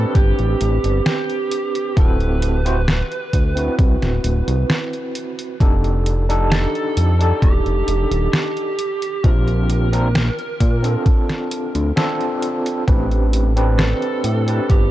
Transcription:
Already playing: tine electric piano C4 D4 G4 B4, lead electric guitar A4
0.15 analog synth bass G1, lead electric guitar G4, kick, closed hi-hat
0.39 analog synth bass A1, closed hi-hat
0.61 analog synth bass A1, closed hi-hat
0.84 analog synth bass G1, closed hi-hat
1.06 lead electric guitar G4, snare, closed hi-hat
1.30 closed hi-hat
1.51 closed hi-hat
1.75 closed hi-hat
1.96 analog synth bass D1, tine electric piano C4 E4 F#4 A4, lead electric guitar B4, kick, closed hi-hat
2.20 closed hi-hat
2.42 closed hi-hat
2.65 tine electric piano C4 E4 F#4 C5, closed hi-hat
2.88 snare, closed hi-hat
3.12 closed hi-hat
3.33 analog synth bass D2, kick, closed hi-hat
3.55 tine electric piano C4 E4 F#4 B4, closed hi-hat
3.79 analog synth bass C2, kick, closed hi-hat
4.02 analog synth bass D1, snare, closed hi-hat
4.24 analog synth bass D1, closed hi-hat
4.48 analog synth bass C2, closed hi-hat
4.70 snare, closed hi-hat
4.93 closed hi-hat
5.15 closed hi-hat
5.39 closed hi-hat
5.60 analog synth bass F1, tine electric piano D4 D#4 G4 A4, kick, closed hi-hat
5.84 closed hi-hat
6.06 closed hi-hat
6.29 tine electric piano D4 D#4 G4 A4, closed hi-hat
6.52 lead electric guitar A4, snare, closed hi-hat
6.75 closed hi-hat
6.97 analog synth bass F2, closed hi-hat
7.19 tine electric piano D4 D#4 G4 A4, closed hi-hat
7.42 analog synth bass D#1, lead electric guitar G4, kick, closed hi-hat
7.66 analog synth bass F1, closed hi-hat
7.88 analog synth bass F1, closed hi-hat
8.11 analog synth bass D#1, closed hi-hat
8.32 lead electric guitar G4, snare, closed hi-hat
8.57 closed hi-hat
8.79 closed hi-hat
9.02 closed hi-hat
9.24 analog synth bass A#1, tine electric piano C4 D4 F4 G4, lead electric guitar A#4, kick, closed hi-hat
9.48 closed hi-hat
9.70 closed hi-hat
9.93 tine electric piano C4 D4 F4 A#4, closed hi-hat
10.15 snare, closed hi-hat
10.39 closed hi-hat
10.60 analog synth bass A#2, kick, closed hi-hat
10.83 tine electric piano C4 D4 F4 A4, closed hi-hat
11.06 kick, closed hi-hat
11.29 snare, closed hi-hat
11.51 closed hi-hat
11.75 analog synth bass D2, closed hi-hat
11.96 tine electric piano C4 D4 F4 A4, snare, closed hi-hat
12.21 closed hi-hat
12.42 closed hi-hat
12.66 closed hi-hat
12.87 analog synth bass A1, tine electric piano C4 D4 G4 B4, kick, closed hi-hat
13.11 closed hi-hat
13.33 closed hi-hat
13.56 tine electric piano C4 D4 G4 B4, closed hi-hat
13.79 lead electric guitar A4, snare, closed hi-hat
14.02 closed hi-hat
14.24 analog synth bass A2, closed hi-hat
14.46 tine electric piano C4 D4 G4 B4, closed hi-hat
14.70 analog synth bass G1, lead electric guitar G4, kick, closed hi-hat

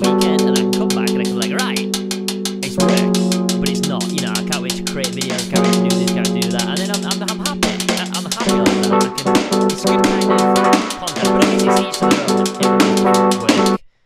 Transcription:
0.02 tine electric piano G3 B3 F#4, closed hi-hat
0.06 tine electric piano A4
0.21 closed hi-hat
0.39 closed hi-hat
0.56 closed hi-hat
0.73 closed hi-hat
0.90 closed hi-hat
1.07 closed hi-hat
1.25 open hi-hat
1.42 closed hi-hat
1.59 closed hi-hat
1.76 closed hi-hat
1.94 closed hi-hat
2.11 closed hi-hat
2.28 closed hi-hat
2.45 closed hi-hat
2.63 open hi-hat
2.78 tine electric piano F#3 A#3 F4, closed hi-hat
2.82 tine electric piano G#4
2.89 snare
2.97 closed hi-hat
3.14 closed hi-hat, open hi-hat
3.32 closed hi-hat
3.49 closed hi-hat
3.66 closed hi-hat
3.75 closed hi-hat
3.83 closed hi-hat
4.01 closed hi-hat, open hi-hat
4.09 closed hi-hat
4.18 closed hi-hat
4.27 closed hi-hat
4.35 closed hi-hat
4.52 closed hi-hat
4.70 closed hi-hat
4.87 closed hi-hat
5.04 closed hi-hat
5.13 closed hi-hat
5.21 closed hi-hat
5.30 snare
5.38 closed hi-hat, open hi-hat
5.53 tine electric piano F#3 A#3 F4, closed hi-hat
5.58 tine electric piano G#4
5.64 snare
5.73 closed hi-hat
5.90 closed hi-hat, open hi-hat
6.07 closed hi-hat
6.25 closed hi-hat
6.42 closed hi-hat
6.51 closed hi-hat
6.59 closed hi-hat
6.77 closed hi-hat, open hi-hat
6.85 closed hi-hat
6.94 closed hi-hat
7.02 closed hi-hat
7.11 closed hi-hat
7.28 closed hi-hat
7.46 closed hi-hat
7.63 snare, closed hi-hat
7.80 closed hi-hat
7.89 snare, closed hi-hat
7.97 closed hi-hat
8.06 closed hi-hat
8.14 closed hi-hat, open hi-hat
8.32 sub bass G1, closed hi-hat
8.40 snare
8.46 tine electric piano G3 B3 F#4, closed hi-hat
8.51 tine electric piano A4
8.66 snare, closed hi-hat, open hi-hat
8.83 sub bass B1, closed hi-hat
8.90 tine electric piano G3 B3 F#4 A4
9.01 closed hi-hat
9.18 closed hi-hat
9.25 tine electric piano G3 B3 F#4 A4, closed hi-hat
9.35 snare, closed hi-hat
9.51 tine electric piano G3 B3 F#4 A4, closed hi-hat
9.61 closed hi-hat
9.69 sub bass G1, closed hi-hat
9.78 closed hi-hat
9.84 tine electric piano G3 B3 F#4, closed hi-hat
9.89 tine electric piano A4
10.04 snare, closed hi-hat
10.21 sub bass B1, closed hi-hat
10.29 tine electric piano G3 B3 F#4 A4
10.38 closed hi-hat
10.55 tine electric piano G3 B3 F#4 B4, closed hi-hat
10.63 tine electric piano G3 B3 F#4 A4, closed hi-hat
10.73 snare, closed hi-hat
10.82 snare
10.90 closed hi-hat
11.07 sub bass G1, closed hi-hat
11.16 snare
11.22 tine electric piano G3 B3 F#4, closed hi-hat
11.27 tine electric piano A4
11.42 snare, closed hi-hat, open hi-hat
11.59 sub bass B1, closed hi-hat
11.67 tine electric piano G3 B3 F#4 A4
11.76 closed hi-hat
11.94 closed hi-hat
12.01 tine electric piano G3 B3 F#4 A4, closed hi-hat
12.11 snare, closed hi-hat
12.27 tine electric piano G3 B3 F#4 A4, closed hi-hat
12.37 closed hi-hat
12.45 sub bass G1, closed hi-hat
12.54 closed hi-hat
12.60 tine electric piano G3 B3 F#4, closed hi-hat
12.65 tine electric piano A4
12.80 snare, closed hi-hat
12.97 sub bass B1, closed hi-hat
13.05 tine electric piano G3 B3 F#4 A4
13.14 closed hi-hat
13.31 sub bass G1, closed hi-hat
13.40 closed hi-hat
13.49 snare, closed hi-hat
13.56 tine electric piano G3 B3 F#4 A4, snare
13.66 closed hi-hat

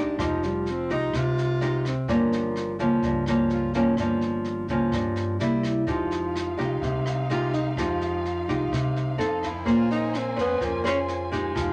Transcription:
Already playing: upright bass C2, nylon-string guitar C3 G#3 D#4 G4, tenor saxophone D4
0.18 upright bass F1, nylon-string guitar F3 G#3 D#4 G4, tenor saxophone D#4, kick, cross-stick, snare
0.43 tenor saxophone G3, snare
0.66 snare
0.70 tenor saxophone C4
0.90 upright bass C2, nylon-string guitar G#3 D#4 G4, tenor saxophone D#4, kick, snare
1.13 upright bass C2, nylon-string guitar C3, kick, cross-stick, snare
1.18 tenor saxophone F4
1.38 snare
1.61 nylon-string guitar G#3 D#4 G4, snare
1.85 tenor saxophone C4, kick, cross-stick, snare
2.08 upright bass G1, nylon-string guitar G2 F3 A#3 C#4, tenor saxophone A#3, kick, snare
2.32 snare
2.56 cross-stick, snare
2.79 upright bass C#2, nylon-string guitar F3 A#3 C#4, kick, snare
3.02 upright bass C#2, nylon-string guitar G2, kick, snare
3.26 nylon-string guitar F3 A#3 C#4, cross-stick, snare
3.50 tenor saxophone F4, snare
3.73 nylon-string guitar F3 A#3 C#4, tenor saxophone C#4, kick, snare
3.97 upright bass G1, nylon-string guitar G2 F3 A#3 C#4, kick, cross-stick, snare
4.21 snare
4.44 snare
4.68 upright bass C#2, nylon-string guitar F3 A#3 C#4, kick, snare
4.92 upright bass G2, nylon-string guitar G2, kick, cross-stick, snare
5.16 snare
5.39 upright bass C2, nylon-string guitar G3 A#3 E4, tenor saxophone E4, snare
5.63 tenor saxophone C4, kick, cross-stick, snare
5.86 upright bass F2, nylon-string guitar F3 G#3 D#4 G4, string section D#4 G4 F5, kick, snare
6.11 snare
6.36 cross-stick, snare
6.58 upright bass C2, nylon-string guitar G#3 D#4 G4, kick, snare
6.82 upright bass C2, nylon-string guitar C3, kick, snare
7.06 cross-stick, snare
7.30 nylon-string guitar G#3 D#4 G4, tenor saxophone F4, snare
7.53 tenor saxophone D#4, kick, snare
7.77 upright bass F2, nylon-string guitar F3 G#3 D#4 G4, kick, cross-stick, snare
8.01 snare
8.25 snare
8.48 upright bass C2, nylon-string guitar G#3 D#4 G4, kick, snare
8.72 upright bass C2, nylon-string guitar C3, kick, cross-stick, snare
8.96 snare
9.18 upright bass F2, nylon-string guitar C4 D#4 A4, string section D#4 A4 C5, snare
9.42 tenor saxophone E4, kick, cross-stick, snare
9.65 upright bass A#1, nylon-string guitar A#3 C#4 G#4 C5, string section C#4 A#4 G#5, kick, snare
9.70 tenor saxophone F4
9.91 tenor saxophone D#4, snare
10.14 tenor saxophone C4, cross-stick, snare
10.36 upright bass F2, tenor saxophone B3, nylon-string guitar C#4 G#4 C5, kick, snare
10.61 upright bass F2, nylon-string guitar F3, kick, snare
10.65 tenor saxophone A#3
10.84 nylon-string guitar C#4 G#4 C5, tenor saxophone C#4, cross-stick, snare
11.08 snare
11.32 nylon-string guitar G#3 D#4 G4, kick, snare
11.55 upright bass F1, nylon-string guitar F3, string section D#4 F5 G5, kick, cross-stick, snare

